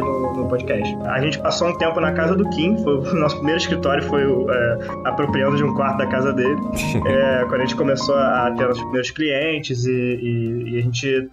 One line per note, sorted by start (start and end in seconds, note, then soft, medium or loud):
0.00 0.38 F2 medium
0.00 0.82 G#3 medium
0.00 0.63 G#4 medium
0.00 1.20 C#5 medium
0.00 0.42 D#5 medium
0.00 0.24 G#5 medium
0.00 0.34 C6 medium
0.24 0.55 G#5 medium
0.42 1.05 C3 soft
0.42 0.74 D#5 soft
0.63 0.94 G#4 medium
0.82 1.45 G#3 soft
0.82 1.13 G#5 medium
1.00 1.33 D#5 medium
1.20 1.41 C#5 soft
1.40 1.73 D#5 medium
1.61 1.94 C6 medium
1.80 2.02 G#5 soft
2.01 3.62 F2 medium
2.01 2.35 C#5 medium
2.22 2.56 G#4 soft
2.44 3.10 G#3 soft
2.44 2.78 G#5 medium
2.63 2.97 C#5 medium
2.84 3.05 C5 soft
3.05 3.38 C#5 medium
3.25 3.58 C#6 medium
3.45 3.78 G#5 medium
3.67 5.25 F2 medium
3.67 3.99 C#5 soft
3.87 4.20 G#4 soft
4.09 4.73 G#3 soft
4.09 4.41 G#5 soft
4.28 4.61 C#5 medium
4.50 4.70 C5 soft
4.69 5.01 C#5 soft
4.89 5.21 C#6 medium
5.10 5.29 G#5 soft
5.28 6.79 G#2 medium
5.28 5.60 A#5 medium
5.48 5.79 C6 medium
5.55 5.96 A#3 soft
5.68 5.99 A#5 soft
5.87 6.18 C6 soft
6.06 6.47 A#3 soft
6.06 6.37 A#5 soft
6.26 6.57 D#5 soft
6.31 6.57 C4 soft
6.45 6.76 C6 soft
6.57 6.99 A#3 soft
6.65 6.95 D#5 soft
6.82 7.24 D#3 soft
6.82 7.14 A#5 soft
7.02 7.33 C6 soft
7.09 7.50 A#3 soft
7.23 7.53 A#5 soft
7.42 7.72 C6 soft
7.60 8.01 A#3 soft
7.60 7.91 A#5 soft
7.79 8.10 D#5 soft
7.88 8.12 C4 soft
8.00 8.30 C6 soft
8.14 8.38 A#3 soft
8.22 8.39 D#5 soft
8.38 8.96 A#2 medium
8.38 8.68 A#5 medium
8.58 8.88 C#6 medium
8.66 8.96 A#3 soft
8.79 8.96 A#5 soft